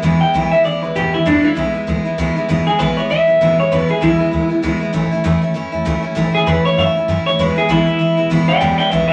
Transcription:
0.02 E1 E2 B2 E3 G#3 B3 E4
0.20 E3 G#3 B3 E4 G5, muted upright bass stroke
0.33 B1 E2 B2 E3 G#3 B3 E4
0.51 E3 G#3 B3 E4 E5, muted upright bass stroke
0.64 D2 E3 G#3 B3 E4 D5
0.82 B1 E3 G#3 B3 E4 B4
0.95 G#1 E2 B2 E3 G#3 B3 E4 G4
1.12 E3 G#3 B3 E4, muted upright bass stroke
1.25 E1 E2 B2 E3 G#3 B3 D4 E4
1.42 E3 G#3 B3 E4, muted upright bass stroke
1.55 B1 E2 B2 E3 G#3 B3 E4
1.74 E3 G#3 B3 E4, muted upright bass stroke
1.87 D2 E3 G#3 B3 E4
2.04 E3 G#3 B3 E4, muted upright bass stroke
2.18 C#2 E2 B2 E3 G#3 B3 E4
2.36 E3 G#3 B3 E4, muted upright bass stroke
2.48 E1 E2 B2 E3 G#3 B3 E4
2.66 E3 G#3 B3 E4 G#4, muted upright bass stroke
2.79 B1 E2 B2 E3 G#3 B3 E4 B4
2.97 E3 G#3 B3 E4 C#5, muted upright bass stroke
3.10 D2 E3 G#3 B3 E4 E5
3.27 B1 E3 G#3 B3 E4
3.40 G#1 E2 B2 E3 G#3 B3 E4
3.58 E3 G#3 B3 E4 C#5, muted upright bass stroke
3.71 E1 E2 B2 E3 G#3 B3 E4 B4
3.89 E3 G#3 B3 E4 G#4, muted upright bass stroke
4.01 B1 E2 B2 E3 G#3 B3 E4
4.18 E3 G#3 B3 E4, muted upright bass stroke
4.31 D2 E3 G#3 B3 E4
4.49 E3 G#3 B3 E4, muted upright bass stroke
4.62 C#2 E2 B2 E3 G#3 B3 E4
4.80 E3 G#3 B3 E4, muted upright bass stroke
4.93 A1 A2 E3 A3 C#4 E4
5.11 A3 C#4 E4, muted upright bass stroke
5.24 E2 A2 E3 A3 C#4 E4
5.42 A3 C#4 E4, muted upright bass stroke
5.54 F#2 E3 A3 C#4 E4
5.72 E2 A3 C#4 E4
5.85 C#2 A2 E3 A3 C#4 E4
6.02 A3 C#4 E4, muted upright bass stroke
6.15 A1 A2 E3 A3 C#4 E4
6.33 A3 C#4 E4 G#4, muted upright bass stroke
6.46 E2 A2 E3 A3 C#4 E4 B4
6.64 A3 C#4 E4 C#5, muted upright bass stroke
6.77 F#2 E3 A3 C#4 E4 E5
6.95 A3 C#4 E4, muted upright bass stroke
7.08 F#2 A2 E3 A3 C#4 E4
7.25 A3 C#4 E4 C#5, muted upright bass stroke
7.38 E1 E2 B2 E3 G#3 B3 E4 B4
7.56 E3 G#3 B3 E4 G#4, muted upright bass stroke
7.68 B1 E2 B2 E3 G#3 B3 E4
7.86 E3 G#3 B3 E4, muted upright bass stroke
7.99 D2 E3 G#3 B3 E4
8.17 B1 E3 G#3 B3 E4
8.30 G#1 E2 B2 E3 G#3 B3 E4
8.47 E3 G#3 B3 E4 D5 G5, muted upright bass stroke
8.60 E1 E2 B2 E3 G#3 B3 E4 D5 G5
8.78 E3 G#3 B3 E4 D5 G5, muted upright bass stroke
8.90 B1 E2 B2 E3 G#3 B3 E4 B4 E5
9.08 B3 E4 B4 E5, muted upright bass stroke

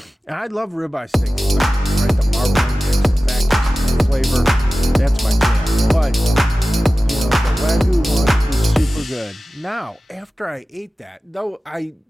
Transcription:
1.14 G1, kick, closed hi-hat, tambourine
1.26 closed hi-hat, tambourine
1.38 open hi-hat
1.50 closed hi-hat, tambourine
1.62 kick, clap, closed hi-hat, tambourine
1.74 closed hi-hat, tambourine
1.86 open hi-hat
1.97 closed hi-hat, tambourine
2.09 kick, closed hi-hat, tambourine
2.21 closed hi-hat, tambourine
2.33 open hi-hat
2.45 closed hi-hat, tambourine
2.57 kick, clap, closed hi-hat, tambourine
2.69 closed hi-hat, tambourine
2.81 open hi-hat
2.93 closed hi-hat, tambourine
3.05 E1, kick, closed hi-hat, tambourine
3.17 closed hi-hat, tambourine
3.28 open hi-hat
3.40 closed hi-hat, tambourine
3.52 kick, clap, closed hi-hat, tambourine
3.64 clap, closed hi-hat, tambourine
3.76 open hi-hat
3.88 closed hi-hat, tambourine
4.00 kick, closed hi-hat, tambourine
4.12 closed hi-hat, tambourine
4.24 open hi-hat
4.36 closed hi-hat, tambourine
4.47 kick, clap, closed hi-hat, tambourine
4.59 closed hi-hat, tambourine
4.71 open hi-hat
4.83 closed hi-hat, tambourine
4.95 A1, kick, closed hi-hat, tambourine
5.07 closed hi-hat, tambourine
5.19 open hi-hat
5.31 closed hi-hat, tambourine
5.43 kick, clap, closed hi-hat, tambourine
5.55 closed hi-hat, tambourine
5.67 open hi-hat
5.79 closed hi-hat, tambourine
5.90 kick, closed hi-hat, tambourine
6.02 closed hi-hat, tambourine
6.14 open hi-hat
6.26 closed hi-hat, tambourine
6.38 kick, clap, closed hi-hat, tambourine
6.50 closed hi-hat, tambourine
6.62 open hi-hat
6.74 closed hi-hat, tambourine
6.86 A1, kick, closed hi-hat, tambourine
6.97 closed hi-hat, tambourine
7.09 open hi-hat
7.21 closed hi-hat, tambourine
7.33 kick, clap, closed hi-hat, tambourine
7.45 clap, closed hi-hat, tambourine
7.57 open hi-hat
7.69 closed hi-hat, tambourine
7.81 kick, closed hi-hat, tambourine
7.93 closed hi-hat, tambourine
8.05 open hi-hat
8.17 closed hi-hat, tambourine
8.28 kick, clap, closed hi-hat, tambourine
8.40 closed hi-hat, tambourine
8.52 open hi-hat
8.64 closed hi-hat, tambourine
8.76 G1, kick, crash

